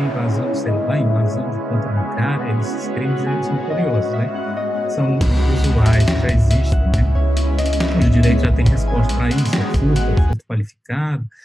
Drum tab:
CC |------------------------|------------------------|------------------------|x-----------------------|
HH |------------------------|------------------------|------------------------|x-----x--xxxx--x--x-----|
SD |------------------------|------------------------|------------------------|------------o-----------|
BD |------------------------|------------------------|------------------------|o--------------o-----o--|

CC |------------------------|------------------------|
HH |x-----x--xxxx--x--x-----|x-----x--xxxx--x--x-----|
SD |------------o-----------|------------o-----------|
BD |o--------------o-----o--|o--------------o-----o--|